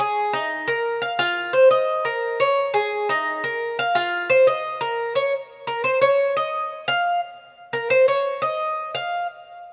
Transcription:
0.00 G#4
0.33 D#4
0.68 A#4
1.02 F5
1.19 F4
1.53 C5
1.71 D#5
2.05 A#4
2.40 C#5
2.74 G#4
3.09 D#4
3.44 A#4
3.79 F5
3.95 F4
4.30 C5
4.47 D#5
4.81 A#4
5.15 C#5
5.67 A#4
5.84 C5
6.02 C#5
6.37 D#5
6.88 F5
7.73 A#4
7.90 C5
8.08 C#5
8.42 D#5
8.95 F5

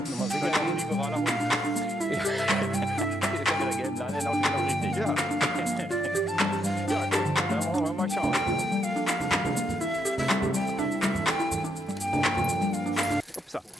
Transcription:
0.05 A#2 G3 F4 A4, crash, shaker
0.18 G3, shaker
0.30 G5, shaker
0.42 D4, shaker
0.54 clap, shaker
0.67 F4, shaker
0.79 shaker
0.91 G3, shaker
1.03 F5, shaker
1.16 D4, shaker
1.27 F5, clap, shaker
1.40 D4, shaker
1.52 clap, shaker
1.64 D4, shaker
1.76 A#3, shaker
1.89 shaker
2.00 G2 C3 E4 E5, shaker
2.14 shaker
2.25 G4, shaker
2.38 E5, shaker
2.49 G3, clap, shaker
2.62 G4, shaker
2.74 G3 G5, shaker
2.87 shaker
2.98 D4 E5, shaker
3.11 shaker
3.22 G3 E5, clap, shaker
3.36 shaker
3.47 G5, clap, shaker
3.59 E4, shaker
3.72 shaker
3.84 D4, shaker
3.96 D3 F3 A#3, shaker
4.09 G3, shaker
4.13 A5
4.20 G5, shaker
4.33 D4, shaker
4.44 clap, shaker
4.57 F4, shaker
4.69 shaker
4.82 G3, shaker
4.93 F5, shaker
5.06 D4, shaker
5.17 F5, clap, shaker
5.31 D4, shaker
5.42 clap, shaker
5.55 D4, shaker
5.66 A#3, shaker
5.79 shaker
5.90 G2 E3 D4 F4 C5 D5, shaker
6.04 shaker
6.15 G4, shaker
6.27 A5, shaker
6.39 G3, clap, shaker
6.52 G4, shaker
6.63 G3 F5, shaker
6.77 shaker
6.88 D4 G5, shaker
7.01 shaker
7.12 G4 A5, clap, shaker
7.25 D3, shaker
7.37 F5, clap, shaker
7.49 A3, shaker
7.61 shaker
7.74 D4, shaker
7.85 G3 A#3 A4, shaker
7.98 G3, shaker
8.10 G5, shaker
8.23 D4, high conga, shaker
8.34 clap, shaker
8.46 F4, high conga, low conga, shaker
8.59 shaker
8.72 G3, shaker
8.83 F5, shaker
8.96 D4, shaker
9.08 F5, clap, shaker
9.20 D4, high conga, shaker
9.31 clap, low conga, shaker
9.45 D4, high conga, shaker
9.57 A#3, shaker
9.69 low conga, shaker
9.80 G3 C4 E4 A4 E5, shaker
9.94 shaker
10.05 G4, shaker
10.18 E5, high conga, shaker
10.30 G3, clap, shaker
10.42 G4, high conga, low conga, shaker
10.54 G3 G5, shaker
10.67 shaker
10.78 D4 E5, high conga, shaker
10.91 shaker
11.03 G3 E5, clap, high conga, shaker
11.15 low conga, shaker
11.27 G5, clap, shaker
11.40 E4, shaker
11.51 low conga, shaker
11.64 D4, shaker
11.76 G2 F3 A#3 D4, shaker
11.88 G3, shaker
12.00 G5, shaker
12.13 D4, high conga, shaker
12.25 clap, shaker
12.37 F4, high conga, low conga, shaker
12.49 shaker
12.61 G3, shaker
12.73 F5, shaker
12.86 D4, shaker
12.97 F5, clap, shaker
13.10 D4, high conga, shaker

